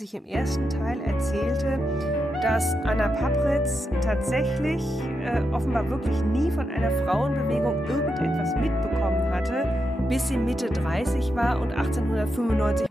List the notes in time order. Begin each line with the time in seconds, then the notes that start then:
0.33 D2 D3 F#3 A3 C#4 E4 F#4 A4
0.38 C#4
1.06 C#2 F#3 A3 C#4 C#5
1.42 D2
1.61 F#3 A3
1.77 C#3 E4 F#4 A4 D5
2.13 D3 F#3 A3 C#4
2.33 F#5
2.49 E2 C#4 E4 F#4 A4
2.85 A1 D3 F#3 A3 C#4 E5
3.20 C2 C3 G3 B3 D4 E4 G4 B4 D5
3.91 B1 G3 E4 C5
4.27 C2
4.45 G3 E4
4.62 D4 E4 G4 A4
4.99 C3 G3 B3 E4
5.33 D2 D4 E4 G4 B4
5.70 C2 C3 G3 B3 E4
6.04 D2 D3 F#3 A3 C#4 E4 F#4 A4
6.77 C#2 F#3 A3 C#4
6.81 C#5
7.13 D2
7.31 F#3 A3
7.48 C#3 E4 F#4 A4 D5
7.84 D3 F#3 A3 C#4
8.07 F#5
8.19 E2 C#4 E4 F#4 A4
8.24 F#5
8.56 A1 D3 F#3 A3 C#4 E5
8.90 C2 C3 G3 B3 D4 E4 G4 B4
9.64 B1 G3 B3 E4
9.99 C2
10.17 G3 B3 E4
10.34 D4 E4 G4 B4
10.71 D2 C3 G3 B3 E4
11.05 C2 D4 E4 G4 B4
11.42 C2 C3 G3 B3 E4
11.77 D2 D3 F#3 A3 C#4 E4 F#4 A4
12.49 C#2 F#3 A3 C#4 C#5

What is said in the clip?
ich im ersten Teil erzählte, dass Anna Papritz tatsächlich äh, offenbar wirklich nie von einer Frauenbewegung irgendetwas mitbekommen hatte, bis sie Mitte 30 war und 1895